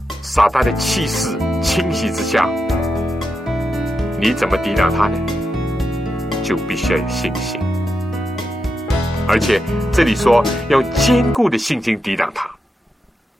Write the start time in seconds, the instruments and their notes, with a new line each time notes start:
Already playing: fingered electric bass C#2
0.10 cross-stick, shaker
0.23 shaker
0.36 kick
0.49 shaker
0.61 fingered electric bass A1, steel-string acoustic guitar A2, grand piano B3 E4 A4 E5, kick, shaker
0.67 grand piano C4
0.75 shaker
0.88 steel-string acoustic guitar A3, shaker
1.01 shaker
1.14 steel-string acoustic guitar C4, cross-stick, shaker
1.28 shaker
1.40 fingered electric bass E2, steel-string acoustic guitar E4, shaker
1.53 shaker
1.66 steel-string acoustic guitar C4, kick, shaker
1.79 cross-stick, shaker
1.92 steel-string acoustic guitar A3, shaker
2.05 shaker
2.17 steel-string acoustic guitar C4, cross-stick, shaker
2.30 shaker
2.43 steel-string acoustic guitar E4
2.57 shaker
2.68 fingered electric bass E1, steel-string acoustic guitar E2, grand piano B3 E4 G#4, kick, shaker
2.72 grand piano C#5
2.77 grand piano D5
2.83 shaker
2.95 steel-string acoustic guitar G#3, shaker
3.08 shaker
3.21 steel-string acoustic guitar D4, cross-stick, shaker
3.35 shaker
3.46 fingered electric bass B1, steel-string acoustic guitar E4
3.60 shaker
3.73 steel-string acoustic guitar D4, shaker
3.86 cross-stick, shaker
3.99 steel-string acoustic guitar G#3, kick
4.12 shaker
4.24 steel-string acoustic guitar D4, cross-stick, shaker
4.38 shaker
4.50 steel-string acoustic guitar E4, kick, shaker
4.64 shaker
4.74 fingered electric bass E1, steel-string acoustic guitar E3, grand piano A3 E4 F#4 C#5, kick, shaker
4.90 shaker
5.02 steel-string acoustic guitar A3
5.15 shaker
5.27 steel-string acoustic guitar C#4, cross-stick, shaker
5.41 shaker
5.54 fingered electric bass B1, steel-string acoustic guitar F#4
5.67 shaker
5.80 steel-string acoustic guitar C#4, kick, shaker
5.93 shaker
6.06 steel-string acoustic guitar A3
6.19 shaker
6.31 grand piano A3 E4 F#4 C#5, steel-string acoustic guitar C#4, cross-stick, shaker
6.44 shaker
6.57 steel-string acoustic guitar F#4, shaker
6.71 shaker
6.82 fingered electric bass B1, steel-string acoustic guitar B2, grand piano B3 D#4 F#4, kick, shaker
6.86 grand piano D#5
6.96 shaker
7.10 steel-string acoustic guitar B3
7.22 shaker
7.35 steel-string acoustic guitar D#4, cross-stick, shaker
7.49 shaker
7.61 fingered electric bass F#2, steel-string acoustic guitar F#4
7.74 shaker
7.87 steel-string acoustic guitar D#4, shaker
8.00 shaker
8.13 steel-string acoustic guitar B3, shaker
8.26 shaker
8.38 steel-string acoustic guitar D#4, cross-stick, shaker
8.51 shaker
8.64 steel-string acoustic guitar F#4, kick, shaker
8.77 shaker
8.88 fingered electric bass E1, steel-string acoustic guitar E2, grand piano G#4 B4, kick, crash
8.93 grand piano E5
9.03 shaker
9.16 steel-string acoustic guitar G#3, shaker
9.29 shaker
9.42 steel-string acoustic guitar B3, snare, shaker
9.55 shaker
9.67 fingered electric bass B1, steel-string acoustic guitar G#3, shaker
9.80 shaker
9.93 steel-string acoustic guitar B3, kick, shaker
10.06 snare, shaker
10.19 steel-string acoustic guitar G#3
10.32 shaker
10.43 steel-string acoustic guitar B3, grand piano G#4 B4 E5, snare, shaker
10.57 shaker
10.71 steel-string acoustic guitar E4
10.84 shaker
10.94 fingered electric bass C#2, steel-string acoustic guitar C#3, grand piano C#4 E4 G#4 B4, kick, shaker
10.98 grand piano E5
11.10 shaker
11.23 steel-string acoustic guitar G#3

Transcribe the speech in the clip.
撒旦的气势侵袭之下，你怎么抵挡他呢？就必须要有信心，而且这里说要坚固的信心抵挡他。